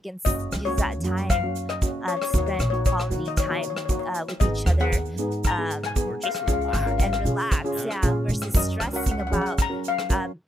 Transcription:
0.25 upright bass F#1, steel pan A#3 C#4 F#4 D#5, kick, closed hi-hat, shaker
0.39 shaker
0.52 upright bass C#2, cross-stick, closed hi-hat, shaker
0.65 steel pan A#3 C#4 F#4 C#5, closed hi-hat
0.78 kick, closed hi-hat, shaker
0.91 shaker
1.03 upright bass F#2, steel pan A#3 C#4 F#4, closed hi-hat, shaker
1.17 closed hi-hat, shaker
1.30 steel pan F5, kick, cross-stick, closed hi-hat, shaker
1.43 steel pan A#3 C#4 F#4
1.56 closed hi-hat, shaker
1.69 steel pan D#5, cross-stick, closed hi-hat
1.82 steel pan A#3 C#4 F#4, kick, closed hi-hat, shaker
2.08 steel pan C#5, closed hi-hat, shaker
2.17 steel pan C#5
2.22 steel pan C#5, cross-stick, closed hi-hat
2.30 upright bass D#2, steel pan A#3 D#4 F#4 C#5, kick, closed hi-hat, shaker
2.38 steel pan C#5
2.46 steel pan C#5, shaker
2.54 steel pan C#5
2.59 upright bass A#1, steel pan C#5, cross-stick, closed hi-hat, shaker
2.70 steel pan A#3 D#4 F#4 C#5, closed hi-hat
2.85 steel pan C#5, kick, closed hi-hat, shaker
2.99 cross-stick, shaker
3.11 upright bass D#3, steel pan A#3 D#4 F#4, closed hi-hat, shaker
3.25 steel pan D#5, closed hi-hat, shaker
3.37 steel pan C#5, kick, cross-stick, closed hi-hat, shaker
3.47 steel pan A#3 D#4 F#4 C#5
3.55 steel pan C#5
3.61 steel pan C#5, closed hi-hat, shaker
3.70 steel pan C#5
3.77 steel pan C#5, cross-stick, closed hi-hat
3.85 steel pan A#3 D#4 F#4 C#5, kick, closed hi-hat, shaker
3.92 steel pan C#5
3.99 steel pan C#5
4.14 closed hi-hat, shaker
4.28 cross-stick, closed hi-hat
4.40 upright bass G#1, steel pan B3 D#4 G#4 D#5, kick, closed hi-hat, shaker
4.54 shaker
4.66 upright bass D#2, cross-stick, closed hi-hat, shaker
4.79 steel pan B3 D#4 G#4 F#5, closed hi-hat
4.93 kick, closed hi-hat, shaker
5.05 shaker
5.18 upright bass G#2, steel pan B3 D#4 G#4, closed hi-hat, shaker
5.31 closed hi-hat, shaker
5.44 steel pan A#5, kick, cross-stick, closed hi-hat, shaker
5.58 steel pan B3 D#4 G#4
5.70 closed hi-hat, shaker
5.84 steel pan G#5, cross-stick, closed hi-hat
5.96 steel pan B3 D#4 G#4, kick, closed hi-hat, shaker
6.22 steel pan F5, closed hi-hat, shaker
6.32 steel pan F5, cross-stick, closed hi-hat
6.39 steel pan F5
6.46 upright bass C#2, steel pan C#4 F4 G#4 F5, kick, closed hi-hat, shaker
6.53 steel pan F5
6.61 steel pan F5, shaker
6.69 steel pan F5
6.73 upright bass G#1, steel pan F5, cross-stick, closed hi-hat, shaker
6.83 steel pan C#4 A#4 F5
6.87 steel pan F4, closed hi-hat, shaker
6.91 steel pan F5
6.98 steel pan F5, kick, closed hi-hat, shaker
7.07 steel pan F5
7.13 steel pan F5, cross-stick, shaker
7.24 upright bass C#3, steel pan C#4 F4 G#4, closed hi-hat, shaker
7.39 closed hi-hat, shaker
7.51 kick, cross-stick, closed hi-hat, shaker
7.64 steel pan C#4 F4 G#4, shaker
7.77 closed hi-hat, shaker
7.91 cross-stick, closed hi-hat, shaker
8.03 upright bass A#2, steel pan C#4 F4 G#4, kick, closed hi-hat, shaker
8.28 upright bass G#2, closed hi-hat, shaker
8.42 cross-stick, closed hi-hat, shaker
8.54 upright bass F#2, steel pan C#4 F#4 A#4 D#5, kick, closed hi-hat, shaker
8.68 shaker
8.80 upright bass C#2, cross-stick, closed hi-hat, shaker
8.93 steel pan C#4 F#4 A#4 F#5, closed hi-hat
9.03 steel pan F#5, kick, closed hi-hat, shaker
9.11 steel pan F#5
9.20 steel pan F#5
9.27 steel pan C#4 F#5
9.31 upright bass F#3, steel pan F#4 G#4 F#5, closed hi-hat, shaker
9.41 steel pan F#5
9.46 steel pan F#5, closed hi-hat, shaker
9.58 steel pan A#5, kick, cross-stick, closed hi-hat, shaker
9.70 steel pan C#4 F#4 A#4
9.84 closed hi-hat, shaker
9.88 steel pan F5
9.98 cross-stick, closed hi-hat
10.09 steel pan C#4 F#4 A#4, kick, closed hi-hat, shaker

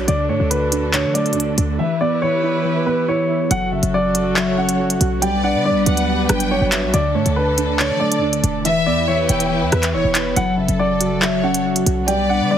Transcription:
Already playing: string section D4
0.08 808-style bass D2, string section D3 F#4 A4, synth keys D3, grand piano D5, closed hi-hat
0.29 808-style bass A2, synth keys A3, grand piano C#5
0.40 808-style bass D2
0.50 synth keys D3, grand piano B4, closed hi-hat
0.72 synth keys D4, closed hi-hat
0.94 synth keys D3, grand piano C#5, clap, closed hi-hat
1.04 808-style bass F#3
1.14 synth keys A3, grand piano D5, closed hi-hat
1.26 closed hi-hat
1.31 808-style bass D2, closed hi-hat
1.36 synth keys D4, closed hi-hat
1.58 808-style bass D2, synth keys D4, closed hi-hat
1.79 string section E3 E4 G4 B4, synth keys E3, grand piano E5
2.01 synth keys B3, grand piano D5
2.22 synth keys E3, grand piano C#5
2.44 synth keys E4
2.65 synth keys E3
2.86 synth keys B3, grand piano B4
3.08 synth keys E4, grand piano C#5
3.29 synth keys E4
3.50 808-style bass F#1, synth keys F#3, string section F#3 F#4 A4, grand piano F#5, closed hi-hat
3.72 808-style bass G1, synth keys C#3, grand piano E5
3.83 808-style bass F#1, closed hi-hat
3.94 synth keys F#3, grand piano D5
4.15 synth keys F#4, closed hi-hat
4.36 synth keys F#3, violin section C#5, grand piano E5, clap
4.58 synth keys C#4, grand piano F#5
4.69 closed hi-hat
4.80 synth keys F#4
4.90 closed hi-hat
5.01 808-style bass B1, synth keys F#4, closed hi-hat
5.22 synth keys G3, string section B3 D4 B4, violin section D5, grand piano G5, closed hi-hat
5.44 synth keys D4, grand piano F#5
5.54 808-style bass D3
5.65 synth keys G3, grand piano D5
5.70 808-style bass B1
5.86 808-style bass D2, synth keys F#3, violin section F#5, closed hi-hat
5.97 closed hi-hat
6.08 synth keys G3
6.29 808-style bass G1, synth keys D4, grand piano B4, violin section G5, cross-stick, closed hi-hat
6.40 closed hi-hat
6.51 synth keys F#4, grand piano C#5
6.61 808-style bass G1
6.72 synth keys F#4, violin section E5, clap, closed hi-hat
6.83 808-style bass B1
6.94 808-style bass D2, string section D3 A4, synth keys D3, grand piano D5, closed hi-hat
7.15 808-style bass A2, synth keys A3, grand piano C#5
7.26 808-style bass D2, closed hi-hat
7.36 synth keys D3, grand piano B4
7.58 synth keys D4, closed hi-hat
7.79 synth keys D3, grand piano C#5, violin section D5, clap
7.90 808-style bass F#3
8.00 synth keys A3, grand piano D5
8.12 closed hi-hat
8.17 808-style bass D2
8.22 synth keys D4
8.33 closed hi-hat
8.44 808-style bass E1, synth keys D4, closed hi-hat
8.65 synth keys E3, string section E3 E4 G4 B4, grand piano E5, violin section E5, closed hi-hat
8.86 808-style bass E2, synth keys B3, grand piano D5
9.08 synth keys E3, grand piano C#5
9.29 808-style bass E1, synth keys E4, violin section G5, closed hi-hat
9.40 closed hi-hat
9.51 synth keys E3
9.61 808-style bass E2
9.72 808-style bass E2, synth keys B3, grand piano B4, violin section E5, cross-stick, closed hi-hat
9.83 clap, closed hi-hat
9.94 808-style bass D1, synth keys E4, violin section C#5, grand piano C#5
10.04 808-style bass E1
10.15 synth keys E4, violin section B4, clap, closed hi-hat
10.36 808-style bass F#1, synth keys F#3, string section F#3 A4, grand piano F#5, closed hi-hat
10.57 808-style bass G1, synth keys C#3, grand piano E5
10.68 808-style bass F#1, closed hi-hat
10.79 synth keys F#3, grand piano D5
11.01 synth keys F#4, closed hi-hat
11.22 synth keys F#3, violin section C#5, grand piano E5, clap
11.43 synth keys C#4, grand piano F#5
11.54 closed hi-hat
11.66 synth keys F#4
11.76 closed hi-hat
11.86 808-style bass B1, synth keys F#4, closed hi-hat
12.07 synth keys G3, string section B3 D4 B4, violin section D5, grand piano G5, closed hi-hat
12.29 synth keys D4, grand piano F#5
12.40 808-style bass D3
12.51 synth keys G3, grand piano D5

